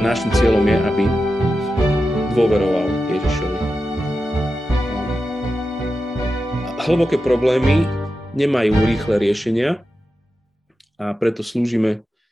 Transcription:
0.00 1.78 G3 medium
0.00 1.79 B3 medium
0.00 0.32 E4 medium
0.00 1.78 B4 medium
0.00 1.79 E5 medium
0.00 1.75 G5 medium
0.31 0.40 E1 medium
0.31 0.40 E2 medium
0.31 0.66 G4 medium
0.31 1.04 G4 medium
0.31 0.65 B4 medium
0.31 taiko medium
0.68 0.77 E1 medium
0.68 0.76 E2 medium
0.68 0.76 G4 medium
0.68 0.76 G4 soft
1.04 1.13 E1 soft
1.04 1.13 E2 medium
1.04 1.13 E4 medium
1.04 1.12 G4 medium
1.04 1.78 G4 medium
1.40 1.50 E1 medium
1.40 1.49 E2 medium
1.40 1.48 G4 medium
1.40 1.49 G4 medium
1.76 1.85 D2 medium
1.76 1.86 D2 medium
1.76 2.84 D3 medium
1.76 7.60 D4 medium
1.76 7.63 F#4 medium
1.76 2.51 F#4 medium
1.76 2.11 A4 medium
1.76 4.71 A4 medium
1.76 2.12 D5 medium
1.76 7.60 D5 medium
1.76 7.40 F#5 medium
1.76 taiko medium
2.14 2.22 D2 soft
2.14 2.23 D2 soft
2.14 2.22 A4 soft
2.50 2.59 D2 soft
2.50 3.22 D4 medium
2.50 2.60 F#4 soft
2.50 2.58 A4 soft
2.87 2.95 D2 soft
2.87 2.98 D2 soft
2.87 2.95 A4 soft
2.87 2.96 A4 soft
3.23 3.32 D2 medium
3.23 3.33 D2 medium
3.23 3.60 D4 medium
3.23 3.58 A4 medium
3.23 3.60 D5 medium
3.23 taiko medium
3.60 3.69 D2 soft
3.60 4.54 A3 medium
3.60 3.68 A4 soft
3.64 3.72 A4 soft
3.97 4.06 D2 soft
3.97 4.06 F#4 soft
3.97 4.05 A4 soft
4.33 4.41 D2 soft
4.33 4.43 D2 soft
4.33 4.42 A4 soft
4.70 4.78 B1 soft
4.70 4.78 B2 soft
4.70 7.23 B3 medium
4.70 5.05 B4 soft
4.70 7.63 B4 soft
4.70 5.04 D5 soft
4.70 taiko medium
5.07 5.16 B1 soft
5.07 5.15 B2 soft
5.07 5.15 B4 soft
5.07 5.18 B4 soft
5.43 5.52 B1 soft
5.43 5.51 B2 soft
5.43 5.54 F#4 soft
5.43 5.51 B4 soft
5.80 5.88 B1 soft
5.80 5.88 B2 soft
5.80 5.88 B4 soft
5.80 5.90 B4 soft
6.15 6.24 B1 soft
6.15 6.25 B2 soft
6.15 6.51 B4 soft
6.15 6.51 D5 soft
6.15 taiko medium
6.53 6.61 B1 soft
6.53 6.62 B2 soft
6.53 6.62 B4 soft
6.88 6.96 B1 soft
6.88 6.97 B2 soft
6.88 6.99 F#4 soft
6.88 7.00 B4 soft
7.26 7.34 B1 soft
7.26 7.34 B2 soft
7.26 7.35 B4 soft
7.26 7.36 B4 soft
7.62 7.83 G1 medium
7.62 7.83 G2 medium
7.62 7.84 G2 soft
7.62 7.96 G3 medium
7.62 8.03 D4 medium
7.62 8.04 G4 medium
7.62 8.04 A#4 medium
7.62 7.83 A#4 medium
7.62 8.03 D5 medium
7.62 7.84 D5 medium
7.62 7.84 G5 soft
7.62 taiko soft
8.72 9.13 G1 medium
8.72 9.14 G2 medium
8.72 9.07 G2 soft
8.72 9.14 A#4 medium
8.72 9.15 D5 medium
8.72 9.14 G5 medium
8.72 taiko soft

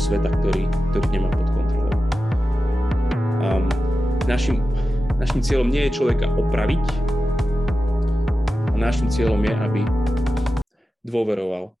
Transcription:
0.00 0.32 G#1 loud
0.00 1.29 E3 medium
0.00 1.29 D#4 medium
0.00 1.29 G#4 loud
0.13 cajon slap soft
0.33 1.00 E1 loud
0.33 cajon slap soft
0.53 cajon slap loud
0.73 cajon slap medium
0.93 cajon slap soft
1.03 1.31 E1 loud
1.03 cajon slap medium
1.12 cajon slap soft
1.32 1.90 A1 loud
1.32 4.47 C#3 medium
1.32 4.47 B3 medium
1.32 4.47 A4 loud
1.32 cajon slap soft
1.52 cajon slap soft
1.72 cajon slap soft
1.92 2.13 A1 loud
1.92 cajon slap soft
2.12 2.31 A2 loud
2.12 cajon slap loud
2.18 cajon slap soft
2.25 cajon slap soft
2.32 2.73 A1 loud
2.52 cajon slap soft
2.71 2.90 B1 loud
2.71 cajon slap soft
2.91 3.10 A1 loud
2.91 cajon slap soft
3.11 3.49 A2 loud
3.11 cajon slap soft
3.31 cajon slap soft
3.51 4.18 A1 loud
3.51 cajon slap soft
3.71 cajon slap loud
3.91 cajon slap soft
4.11 cajon slap soft
4.21 4.49 A1 loud
4.21 cajon slap medium
4.50 5.07 E1 loud
4.50 7.65 E3 medium
4.50 7.65 D#4 medium
4.50 7.65 G#4 loud
4.50 cajon slap soft
4.70 cajon slap soft
4.90 cajon slap soft
5.10 5.48 E1 loud
5.10 cajon slap soft
5.30 cajon slap loud
5.36 cajon slap soft
5.43 cajon slap soft
5.50 5.88 E1 loud
5.69 cajon slap soft
5.89 cajon slap soft
6.09 6.41 E1 loud
6.09 cajon slap soft
6.29 cajon slap soft
6.40 6.67 G#1 loud
6.49 cajon slap soft
6.69 7.36 E1 loud
6.69 cajon slap soft
6.89 cajon slap loud
7.08 cajon slap medium
7.28 cajon slap soft
7.39 7.67 E1 loud
7.39 cajon slap medium
7.48 cajon slap soft
7.68 8.25 A1 loud
7.68 10.62 C#3 medium
7.68 10.62 B3 medium
7.68 10.62 A4 loud
7.68 cajon slap soft
7.88 cajon slap soft
8.08 cajon slap soft
8.28 8.49 A1 loud
8.28 cajon slap soft
8.48 8.66 A2 loud
8.48 cajon slap loud
8.54 cajon slap soft
8.61 cajon slap soft
8.67 9.09 A1 loud
8.87 cajon slap soft
9.07 9.26 B1 loud
9.07 cajon slap soft
9.27 9.46 A1 loud
9.27 cajon slap soft
9.47 9.85 A2 loud
9.47 cajon slap soft
9.67 cajon slap soft
9.87 10.62 A1 loud
9.87 cajon slap soft
10.06 cajon slap medium
10.17 cajon slap medium
10.26 cajon slap medium
10.37 cajon slap medium
10.46 cajon slap loud
10.57 cajon slap medium

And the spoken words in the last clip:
sveta, ktorý, ktorý nemá pod kontrolou. Um, našim, našim cieľom nie je človeka opraviť, a našim cieľom je, aby dôveroval